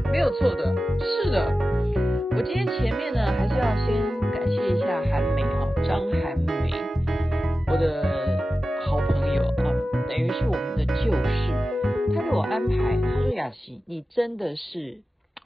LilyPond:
<<
  \new Staff \with { instrumentName = "Soft synth lead" } { \time 4/4 \key fis \mixolydian \tempo 4 = 126 cis''8 ais'4. ais'8 gis'4. | fis'2. r4 | gis'8 b'4. cis''8 cis''4. | b'2 r2 |
fis''8 dis''4. dis''8 cis''4. | b'2. r4 | dis''8 b'8 gis'8. gis'16 fis'4. gis'8 | }
  \new Staff \with { instrumentName = "Grand piano" } { \time 4/4 \key fis \mixolydian << { r1 | r2 \tuplet 3/2 { r8. dis''16 fis''8 gis''8 fis''8 gis''8 } | r1 | r2. dis''8 b''8 |
r1 | r1 | r1 | } \\ { <cis' fis' ais'>8 r16 <cis' fis' ais'>8 r16 <cis' fis' gis'>16 r16 <cis' fis' ais'>8 r16 <cis' fis' ais'>16 r16 <cis' fis' ais'>8 r16 | <cis' dis' b'>8 r16 <cis' dis' b'>8 r16 <cis' dis' fis'>16 r16 <cis' dis' b'>8 r16 <cis' dis' b'>16 r16 <cis' dis' b'>16 <b fis' gis'>8~ | <b fis' gis'>8 r16 <b fis' gis'>8 r16 <b fis' gis'>16 r16 <b fis' gis'>8 r16 <b fis' gis'>16 r16 <b fis' gis'>8 r16 | <dis' e' gis'>8 r16 <dis' e' b'>8 r16 <dis' e' gis'>16 r16 <dis' e' gis'>8 r16 <dis' e' gis'>16 r16 <dis' e' gis'>8 r16 |
<cis' fis' ais'>8 r16 <cis' fis' cis''>8 r16 <cis' fis' ais'>16 r16 <cis' fis' cis''>8 r16 <cis' fis' ais'>16 r16 <cis' fis' ais'>8 r16 | <cis' dis' b'>8 r16 <cis' dis' b'>8 r16 <cis' dis' b'>16 r16 <cis' dis' b'>8 r16 <cis' dis' b'>16 r16 <cis' dis' b'>16 <b fis' gis'>8~ | <b fis' gis'>8 r16 <b fis' gis'>8 r16 <b fis' gis'>16 r16 <b fis' b'>8 r16 <b fis' gis'>16 r16 <b fis' gis'>8 r16 | } >> }
  \new Staff \with { instrumentName = "Fingered electric bass" } { \clef bass \time 4/4 \key fis \mixolydian fis,,8 r16 fis,16 r16 fis,16 r16 fis,,16 r8 fis,,8 fis,,8 ais,,8 | b,,8 r16 b,16 r16 b,16 r16 b,,16 r8 b,,8 b,,8 gis,,8~ | gis,,8 r16 gis,16 r16 gis,16 r16 gis,16 r8 gis,,8 gis,,8 fis,,8 | e,,8 r16 e,16 r16 e,16 r16 e,,16 r8 e,,8 e,,8 e,,8 |
fis,,8 r16 fis,16 r16 fis,16 r16 fis,,16 r8 fis,,8 fis,,8 ais,,8 | b,,8 r16 b,16 r16 b,16 r16 b,,16 r8 b,,8 b,,8 gis,,8~ | gis,,8 r16 gis,16 r16 gis,16 r16 gis,16 r8 gis,,8 gis,,8 fis,,8 | }
>>